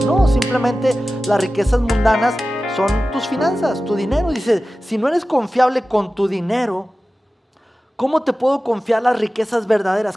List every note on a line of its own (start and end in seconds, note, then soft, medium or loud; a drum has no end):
0.00 1.08 A#2 medium
0.00 1.09 A#3 medium
0.00 1.09 C#4 medium
0.00 1.09 G#4 medium
0.00 1.13 C5 medium
0.00 closed hi-hat soft
0.18 kick medium
0.42 finger snap loud
0.42 closed hi-hat medium
0.91 closed hi-hat soft
1.08 closed hi-hat soft
1.24 closed hi-hat medium
1.40 closed hi-hat medium
1.65 kick medium
1.89 2.13 C4 medium
1.89 2.13 F4 medium
1.89 kick medium
1.89 closed hi-hat medium
2.14 2.38 F4 medium
2.14 2.37 A#4 medium
2.14 2.38 A#4 soft
2.14 2.38 D#5 medium
2.39 2.62 D#4 medium
2.39 2.62 G#4 medium
2.39 2.63 G#4 medium
2.39 2.63 C#5 medium
2.39 finger snap loud
2.39 closed hi-hat medium
2.63 3.34 C4 medium
2.63 3.33 F4 medium
2.63 2.88 C5 medium
2.63 2.87 F5 medium
2.88 3.12 D#5 medium
2.88 3.12 G#5 medium
2.88 kick medium
2.88 closed hi-hat medium
3.13 3.60 F5 soft
3.13 3.60 A#5 medium
3.37 5.02 F#3 medium
3.37 5.02 C#4 medium
3.37 5.03 F4 medium
3.37 5.03 G#4 medium
3.37 5.04 A#4 medium
4.11 kick medium
4.36 finger snap loud
5.82 7.07 F#3 medium
5.82 7.07 C#4 medium
5.82 7.07 F4 medium
5.82 7.08 G#4 medium
5.82 5.91 A4 medium
5.82 kick medium
5.92 7.12 A#4 medium
6.07 6.31 D#4 medium
6.07 6.31 G#4 medium
6.07 kick medium
6.32 6.56 C4 medium
6.32 6.55 F4 medium
6.57 7.27 G#3 medium
6.57 7.27 C#4 medium